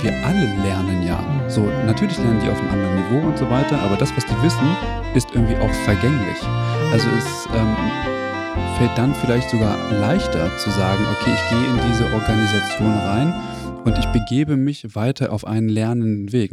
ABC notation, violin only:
X:1
M:2/4
L:1/16
Q:"Swing" 1/4=113
K:C
V:1 name="Violin"
e2 g2 F2 E2 | [K:F] D2 C2 C2 E2- | E4 C2 D2 | C2 _E2 F3/2 A/2 G2 |
F2 D2 B,3/2 E/2 D2 | C2 E2 F2 E2 | F2 B2 G2 F2 | E2 D2 C2 E2 |
F4 f2 e2 | d2 c2 c2 d2- | d4 e2 d2 | g3 f g3 e |
f6 z2 | f2 z6 |]